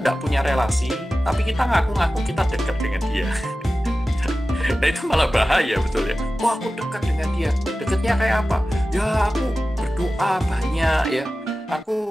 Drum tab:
HH |x---o---x---xxxxx---x---x-------|x---x---x---xxxxx---x---x-------|x---o---x---xxxxx---x---x-------|x---x---x---xxxxx---x---x-------|
CP |----------------x---------------|----------------x---------------|----------------x---------------|----------------x---------------|
SD |----------------o---------------|----------------o---------------|----------------o-----r---------|----------------o---------------|
BD |----o-------o-------o---o-------|o---o-------o-------------------|----o-------o-------o---o-------|o---o-------o-------------------|

HH |x---o---x---xxxxx---x---x-------|x---x---x---xxxxx---x---x-------|x---o---x---xxxx----------------|
CP |----------------x---------------|----------------x---------------|--------------------------------|
SD |----------------o---------------|----------------o---------------|--------------------------------|
BD |----o-------o-------o---o-------|o---o-------o-------------------|----o-------o-------------------|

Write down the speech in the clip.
tidak punya relasi, tapi kita ngaku-ngaku kita dekat dengan dia. nah itu malah bahaya betul ya. Oh, aku dekat dengan dia. Dekatnya kayak apa? Ya aku berdoa banyak ya. Aku